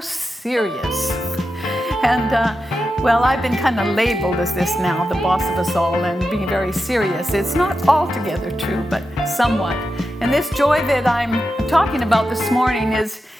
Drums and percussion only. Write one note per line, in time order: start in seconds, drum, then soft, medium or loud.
0.84 kick medium
0.84 closed hi-hat medium
1.10 kick medium
1.37 snare loud
1.37 closed hi-hat medium
1.91 kick loud
1.91 closed hi-hat medium
2.44 snare loud
2.44 closed hi-hat medium
2.73 snare soft
2.98 kick loud
2.98 closed hi-hat medium
3.25 kick medium
3.52 snare loud
3.52 closed hi-hat medium
4.06 kick loud
4.06 closed hi-hat medium
4.59 snare loud
4.59 closed hi-hat medium
5.13 kick loud
5.13 closed hi-hat medium
5.40 kick medium
5.67 snare loud
5.67 closed hi-hat medium
6.21 kick loud
6.21 closed hi-hat medium
6.75 snare medium
6.75 closed hi-hat medium
7.03 snare soft
7.29 kick loud
7.29 closed hi-hat medium
7.56 kick medium
7.83 snare loud
7.83 closed hi-hat medium
8.37 kick medium
8.37 closed hi-hat medium
8.91 snare loud
8.91 closed hi-hat medium
9.17 kick medium
9.44 kick loud
9.44 closed hi-hat medium
9.71 kick medium
9.98 snare loud
9.98 closed hi-hat medium
10.52 kick loud
10.52 closed hi-hat medium
11.05 snare medium
11.05 closed hi-hat medium
11.59 kick loud
11.59 closed hi-hat medium
11.86 kick medium
12.13 snare loud
12.13 closed hi-hat medium
12.67 kick loud
12.67 closed hi-hat medium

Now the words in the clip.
serious. And uh, well, I've been kind of labeled as this now, the boss of us all, and being very serious. It's not altogether true, but somewhat. And this joy that I'm talking about this morning is